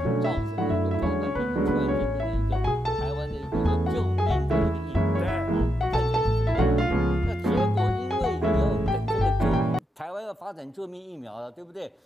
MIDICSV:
0, 0, Header, 1, 3, 480
1, 0, Start_track
1, 0, Key_signature, 3, "major"
1, 0, Tempo, 326619
1, 69, Time_signature, 3, 2, 24, 8
1, 14383, End_track
2, 0, Start_track
2, 0, Title_t, "Grand piano"
2, 0, Program_c, 0, 0
2, 0, Note_on_c, 0, 73, 74
2, 75, Note_on_c, 0, 50, 56
2, 80, Note_on_c, 0, 54, 52
2, 88, Note_on_c, 0, 57, 54
2, 102, Note_on_c, 0, 61, 60
2, 343, Note_off_c, 0, 50, 0
2, 345, Note_off_c, 0, 54, 0
2, 350, Note_off_c, 0, 57, 0
2, 357, Note_off_c, 0, 61, 0
2, 359, Note_on_c, 0, 76, 89
2, 377, Note_off_c, 0, 73, 0
2, 413, Note_on_c, 0, 64, 60
2, 811, Note_off_c, 0, 76, 0
2, 840, Note_off_c, 0, 64, 0
2, 846, Note_on_c, 0, 50, 50
2, 852, Note_on_c, 0, 78, 75
2, 856, Note_on_c, 0, 54, 49
2, 866, Note_on_c, 0, 57, 46
2, 872, Note_on_c, 0, 64, 55
2, 901, Note_on_c, 0, 66, 61
2, 1017, Note_off_c, 0, 78, 0
2, 1031, Note_on_c, 0, 76, 77
2, 1044, Note_off_c, 0, 66, 0
2, 1058, Note_off_c, 0, 64, 0
2, 1080, Note_on_c, 0, 64, 61
2, 1317, Note_off_c, 0, 76, 0
2, 1336, Note_off_c, 0, 64, 0
2, 1339, Note_on_c, 0, 76, 74
2, 1386, Note_on_c, 0, 64, 63
2, 1471, Note_off_c, 0, 50, 0
2, 1477, Note_off_c, 0, 54, 0
2, 1481, Note_off_c, 0, 57, 0
2, 1505, Note_on_c, 0, 50, 46
2, 1507, Note_on_c, 0, 54, 42
2, 1507, Note_on_c, 0, 73, 76
2, 1514, Note_on_c, 0, 56, 40
2, 1519, Note_off_c, 0, 76, 0
2, 1527, Note_off_c, 0, 64, 0
2, 1530, Note_on_c, 0, 61, 49
2, 1778, Note_off_c, 0, 50, 0
2, 1779, Note_off_c, 0, 54, 0
2, 1783, Note_off_c, 0, 56, 0
2, 1784, Note_off_c, 0, 73, 0
2, 1791, Note_off_c, 0, 61, 0
2, 1806, Note_on_c, 0, 73, 74
2, 1856, Note_on_c, 0, 61, 57
2, 1988, Note_on_c, 0, 71, 77
2, 1992, Note_off_c, 0, 73, 0
2, 2001, Note_off_c, 0, 61, 0
2, 2041, Note_on_c, 0, 59, 53
2, 2287, Note_on_c, 0, 50, 66
2, 2289, Note_on_c, 0, 54, 57
2, 2307, Note_on_c, 0, 56, 59
2, 2314, Note_on_c, 0, 61, 64
2, 2435, Note_off_c, 0, 71, 0
2, 2463, Note_off_c, 0, 59, 0
2, 2464, Note_on_c, 0, 71, 75
2, 2504, Note_on_c, 0, 59, 61
2, 2747, Note_off_c, 0, 71, 0
2, 2768, Note_off_c, 0, 59, 0
2, 2768, Note_on_c, 0, 73, 76
2, 2784, Note_off_c, 0, 61, 0
2, 2806, Note_on_c, 0, 61, 63
2, 2912, Note_off_c, 0, 50, 0
2, 2913, Note_off_c, 0, 54, 0
2, 2922, Note_off_c, 0, 56, 0
2, 3216, Note_off_c, 0, 73, 0
2, 3230, Note_on_c, 0, 76, 81
2, 3236, Note_off_c, 0, 61, 0
2, 3273, Note_on_c, 0, 64, 65
2, 3687, Note_off_c, 0, 76, 0
2, 3707, Note_on_c, 0, 78, 80
2, 3710, Note_off_c, 0, 64, 0
2, 3749, Note_on_c, 0, 66, 57
2, 3885, Note_off_c, 0, 78, 0
2, 3885, Note_on_c, 0, 80, 87
2, 3907, Note_off_c, 0, 66, 0
2, 3929, Note_on_c, 0, 68, 66
2, 3958, Note_off_c, 0, 80, 0
2, 4003, Note_off_c, 0, 68, 0
2, 4192, Note_on_c, 0, 81, 93
2, 4227, Note_on_c, 0, 69, 61
2, 5173, Note_on_c, 0, 52, 58
2, 5181, Note_on_c, 0, 57, 51
2, 5191, Note_on_c, 0, 59, 51
2, 5201, Note_on_c, 0, 61, 60
2, 5372, Note_on_c, 0, 80, 77
2, 5400, Note_on_c, 0, 68, 62
2, 5445, Note_off_c, 0, 80, 0
2, 5473, Note_off_c, 0, 68, 0
2, 5584, Note_off_c, 0, 81, 0
2, 5601, Note_off_c, 0, 69, 0
2, 5677, Note_on_c, 0, 78, 80
2, 5691, Note_on_c, 0, 66, 61
2, 5796, Note_off_c, 0, 52, 0
2, 5800, Note_off_c, 0, 57, 0
2, 5805, Note_off_c, 0, 59, 0
2, 5810, Note_off_c, 0, 61, 0
2, 6112, Note_off_c, 0, 78, 0
2, 6119, Note_off_c, 0, 66, 0
2, 6147, Note_on_c, 0, 80, 85
2, 6165, Note_on_c, 0, 68, 66
2, 6204, Note_off_c, 0, 80, 0
2, 6218, Note_off_c, 0, 68, 0
2, 6266, Note_on_c, 0, 76, 66
2, 6311, Note_off_c, 0, 76, 0
2, 6324, Note_on_c, 0, 78, 84
2, 6340, Note_on_c, 0, 66, 67
2, 6398, Note_off_c, 0, 78, 0
2, 6413, Note_off_c, 0, 66, 0
2, 6611, Note_on_c, 0, 52, 69
2, 6621, Note_on_c, 0, 56, 60
2, 6625, Note_on_c, 0, 57, 62
2, 6625, Note_on_c, 0, 76, 86
2, 6641, Note_on_c, 0, 61, 78
2, 6650, Note_on_c, 0, 64, 67
2, 6772, Note_off_c, 0, 52, 0
2, 6778, Note_off_c, 0, 56, 0
2, 6780, Note_off_c, 0, 57, 0
2, 6788, Note_off_c, 0, 61, 0
2, 7245, Note_off_c, 0, 64, 0
2, 7252, Note_off_c, 0, 76, 0
2, 7268, Note_on_c, 0, 52, 59
2, 7272, Note_on_c, 0, 56, 59
2, 7274, Note_on_c, 0, 76, 83
2, 7286, Note_on_c, 0, 58, 55
2, 7295, Note_on_c, 0, 61, 68
2, 7295, Note_on_c, 0, 64, 69
2, 7540, Note_off_c, 0, 52, 0
2, 7542, Note_off_c, 0, 56, 0
2, 7549, Note_off_c, 0, 58, 0
2, 7554, Note_off_c, 0, 61, 0
2, 7563, Note_off_c, 0, 64, 0
2, 7572, Note_on_c, 0, 73, 78
2, 7582, Note_off_c, 0, 76, 0
2, 7598, Note_on_c, 0, 61, 63
2, 7646, Note_off_c, 0, 73, 0
2, 7671, Note_off_c, 0, 61, 0
2, 7758, Note_on_c, 0, 76, 85
2, 7782, Note_on_c, 0, 64, 67
2, 8046, Note_on_c, 0, 52, 57
2, 8057, Note_on_c, 0, 56, 59
2, 8058, Note_off_c, 0, 64, 0
2, 8069, Note_on_c, 0, 58, 55
2, 8080, Note_on_c, 0, 64, 62
2, 8210, Note_off_c, 0, 52, 0
2, 8215, Note_off_c, 0, 56, 0
2, 8221, Note_off_c, 0, 58, 0
2, 8227, Note_off_c, 0, 64, 0
2, 8533, Note_on_c, 0, 78, 88
2, 8558, Note_off_c, 0, 76, 0
2, 8564, Note_on_c, 0, 66, 66
2, 8699, Note_off_c, 0, 78, 0
2, 8715, Note_off_c, 0, 66, 0
2, 8720, Note_on_c, 0, 81, 99
2, 8740, Note_on_c, 0, 69, 74
2, 9002, Note_off_c, 0, 81, 0
2, 9006, Note_off_c, 0, 69, 0
2, 9024, Note_on_c, 0, 81, 98
2, 9051, Note_on_c, 0, 69, 79
2, 9479, Note_off_c, 0, 69, 0
2, 9508, Note_on_c, 0, 76, 82
2, 9512, Note_off_c, 0, 81, 0
2, 9533, Note_on_c, 0, 64, 67
2, 9625, Note_off_c, 0, 76, 0
2, 9626, Note_on_c, 0, 77, 76
2, 9638, Note_off_c, 0, 64, 0
2, 9670, Note_off_c, 0, 77, 0
2, 9677, Note_on_c, 0, 50, 72
2, 9680, Note_on_c, 0, 78, 96
2, 9681, Note_on_c, 0, 54, 63
2, 9691, Note_on_c, 0, 57, 64
2, 9699, Note_on_c, 0, 61, 79
2, 9713, Note_on_c, 0, 66, 71
2, 9754, Note_off_c, 0, 78, 0
2, 9786, Note_off_c, 0, 66, 0
2, 9944, Note_off_c, 0, 50, 0
2, 9946, Note_off_c, 0, 54, 0
2, 9951, Note_off_c, 0, 57, 0
2, 9955, Note_off_c, 0, 61, 0
2, 9968, Note_on_c, 0, 77, 102
2, 9995, Note_on_c, 0, 65, 72
2, 10153, Note_on_c, 0, 53, 61
2, 10157, Note_on_c, 0, 56, 54
2, 10167, Note_on_c, 0, 59, 53
2, 10173, Note_on_c, 0, 61, 67
2, 10423, Note_off_c, 0, 53, 0
2, 10424, Note_off_c, 0, 56, 0
2, 10429, Note_off_c, 0, 59, 0
2, 10432, Note_off_c, 0, 61, 0
2, 10871, Note_off_c, 0, 77, 0
2, 10885, Note_off_c, 0, 65, 0
2, 10936, Note_on_c, 0, 53, 68
2, 10942, Note_on_c, 0, 56, 64
2, 10957, Note_on_c, 0, 59, 61
2, 10958, Note_on_c, 0, 61, 75
2, 11095, Note_off_c, 0, 53, 0
2, 11098, Note_off_c, 0, 56, 0
2, 11105, Note_off_c, 0, 59, 0
2, 11106, Note_off_c, 0, 61, 0
2, 11130, Note_on_c, 0, 80, 89
2, 11164, Note_on_c, 0, 68, 69
2, 11204, Note_off_c, 0, 80, 0
2, 11237, Note_off_c, 0, 68, 0
2, 11423, Note_on_c, 0, 78, 99
2, 11450, Note_on_c, 0, 66, 65
2, 11879, Note_off_c, 0, 66, 0
2, 11912, Note_off_c, 0, 78, 0
2, 11913, Note_on_c, 0, 80, 91
2, 11939, Note_on_c, 0, 68, 65
2, 11987, Note_off_c, 0, 80, 0
2, 12009, Note_off_c, 0, 68, 0
2, 12106, Note_on_c, 0, 78, 89
2, 12137, Note_on_c, 0, 66, 69
2, 12180, Note_off_c, 0, 78, 0
2, 12210, Note_off_c, 0, 66, 0
2, 12367, Note_on_c, 0, 52, 64
2, 12377, Note_on_c, 0, 56, 66
2, 12381, Note_on_c, 0, 57, 59
2, 12392, Note_on_c, 0, 61, 73
2, 12409, Note_on_c, 0, 76, 84
2, 12439, Note_on_c, 0, 64, 64
2, 12993, Note_off_c, 0, 52, 0
2, 12998, Note_off_c, 0, 56, 0
2, 13000, Note_off_c, 0, 57, 0
2, 13006, Note_off_c, 0, 61, 0
2, 13021, Note_off_c, 0, 64, 0
2, 13046, Note_on_c, 0, 79, 91
2, 13069, Note_off_c, 0, 76, 0
2, 13081, Note_on_c, 0, 67, 68
2, 13120, Note_off_c, 0, 79, 0
2, 13155, Note_off_c, 0, 67, 0
2, 13346, Note_on_c, 0, 81, 89
2, 13377, Note_on_c, 0, 69, 72
2, 13506, Note_off_c, 0, 81, 0
2, 13523, Note_off_c, 0, 69, 0
2, 13538, Note_on_c, 0, 79, 85
2, 13566, Note_on_c, 0, 67, 69
2, 13813, Note_on_c, 0, 52, 80
2, 13821, Note_on_c, 0, 55, 69
2, 13835, Note_on_c, 0, 58, 70
2, 13840, Note_on_c, 0, 61, 83
2, 13988, Note_off_c, 0, 67, 0
2, 13989, Note_off_c, 0, 79, 0
2, 14011, Note_on_c, 0, 79, 88
2, 14044, Note_on_c, 0, 67, 63
2, 14085, Note_off_c, 0, 79, 0
2, 14118, Note_off_c, 0, 67, 0
2, 14315, Note_on_c, 0, 78, 86
2, 14383, Note_off_c, 0, 52, 0
2, 14383, Note_off_c, 0, 55, 0
2, 14383, Note_off_c, 0, 58, 0
2, 14383, Note_off_c, 0, 61, 0
2, 14383, Note_off_c, 0, 78, 0
2, 14383, End_track
3, 0, Start_track
3, 0, Title_t, "Upright bass"
3, 0, Program_c, 1, 32
3, 53, Note_on_c, 1, 47, 72
3, 527, Note_off_c, 1, 47, 0
3, 537, Note_on_c, 1, 44, 75
3, 1009, Note_off_c, 1, 44, 0
3, 1017, Note_on_c, 1, 42, 77
3, 1488, Note_off_c, 1, 42, 0
3, 1499, Note_on_c, 1, 40, 73
3, 1970, Note_off_c, 1, 40, 0
3, 1985, Note_on_c, 1, 38, 77
3, 2453, Note_off_c, 1, 38, 0
3, 2463, Note_on_c, 1, 37, 78
3, 2932, Note_off_c, 1, 37, 0
3, 2950, Note_on_c, 1, 33, 73
3, 3416, Note_off_c, 1, 33, 0
3, 3425, Note_on_c, 1, 32, 78
3, 3890, Note_off_c, 1, 32, 0
3, 3899, Note_on_c, 1, 35, 75
3, 4370, Note_off_c, 1, 35, 0
3, 4388, Note_on_c, 1, 37, 71
3, 4851, Note_off_c, 1, 37, 0
3, 4860, Note_on_c, 1, 38, 77
3, 5025, Note_off_c, 1, 38, 0
3, 5025, Note_on_c, 1, 37, 50
3, 5184, Note_off_c, 1, 37, 0
3, 5192, Note_on_c, 1, 33, 55
3, 5341, Note_off_c, 1, 33, 0
3, 5348, Note_on_c, 1, 40, 82
3, 5815, Note_off_c, 1, 40, 0
3, 5829, Note_on_c, 1, 42, 79
3, 6289, Note_off_c, 1, 42, 0
3, 6298, Note_on_c, 1, 37, 83
3, 6770, Note_off_c, 1, 37, 0
3, 6778, Note_on_c, 1, 40, 83
3, 7250, Note_off_c, 1, 40, 0
3, 7263, Note_on_c, 1, 42, 83
3, 7732, Note_off_c, 1, 42, 0
3, 7738, Note_on_c, 1, 30, 83
3, 8210, Note_off_c, 1, 30, 0
3, 8218, Note_on_c, 1, 34, 88
3, 8689, Note_off_c, 1, 34, 0
3, 8707, Note_on_c, 1, 35, 84
3, 9174, Note_off_c, 1, 35, 0
3, 9187, Note_on_c, 1, 33, 84
3, 9654, Note_off_c, 1, 33, 0
3, 9666, Note_on_c, 1, 35, 92
3, 10134, Note_off_c, 1, 35, 0
3, 10140, Note_on_c, 1, 37, 79
3, 10610, Note_off_c, 1, 37, 0
3, 10621, Note_on_c, 1, 41, 82
3, 11091, Note_off_c, 1, 41, 0
3, 11097, Note_on_c, 1, 44, 91
3, 11569, Note_off_c, 1, 44, 0
3, 11577, Note_on_c, 1, 42, 77
3, 12050, Note_off_c, 1, 42, 0
3, 12062, Note_on_c, 1, 40, 89
3, 12532, Note_off_c, 1, 40, 0
3, 12552, Note_on_c, 1, 37, 92
3, 12709, Note_off_c, 1, 37, 0
3, 12709, Note_on_c, 1, 33, 52
3, 12860, Note_off_c, 1, 33, 0
3, 12868, Note_on_c, 1, 30, 65
3, 13009, Note_off_c, 1, 30, 0
3, 13017, Note_on_c, 1, 33, 85
3, 13487, Note_off_c, 1, 33, 0
3, 13496, Note_on_c, 1, 31, 86
3, 13970, Note_off_c, 1, 31, 0
3, 13979, Note_on_c, 1, 34, 91
3, 14383, Note_off_c, 1, 34, 0
3, 14383, End_track
0, 0, End_of_file